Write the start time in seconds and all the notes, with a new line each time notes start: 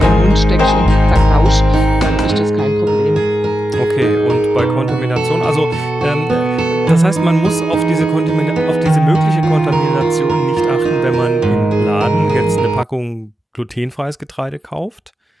Already playing: D#4 A#4
0.01 G#1 G#2 D#4 A#4 C5 G#5, cajon bass
0.19 cajon slap
0.30 D#4, cajon slap
0.47 cajon slap
0.59 C4 D#4 A#4 C5 G5, cajon slap
0.67 G#5
0.75 cajon slap
0.86 G#1 D#4
1.04 cajon slap
1.15 G#1 A#4, cajon bass
1.33 cajon slap
1.45 C4
1.61 cajon slap
1.73 D#4, cajon slap
1.90 cajon slap
2.01 C4, cajon slap
2.19 cajon slap
2.29 G#2
2.58 G#4
2.87 A#4
3.16 G#4
3.44 A#4
3.73 G#4
4.02 D#4
4.30 A#4
4.58 B2
4.88 F#4
5.16 A4
5.43 F#4
5.72 A4
6.01 F#4
6.30 B3
6.58 A4
6.87 E3
7.16 D#4
7.45 G#4
7.73 D#4
8.00 G#4
8.28 D#4
8.56 B3
8.86 D#3
9.15 D#3
9.43 F4
9.72 A#4
10.01 F4
10.29 A#4
10.56 F4
10.85 D#4
11.13 A#4
11.42 G#2
11.71 G#4
12.01 A#4
12.29 G#4
12.58 A#4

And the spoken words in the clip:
in den Mund steckst und zerkauschst, dann ist das kein Problem. Okay, und bei Kontamination, also ähm, das heißt, man muss auf diese Kontamina auf diese mögliche Kontamination nicht achten, wenn man im Laden Mhm. jetzt eine Packung glutenfreies Getreide kauft,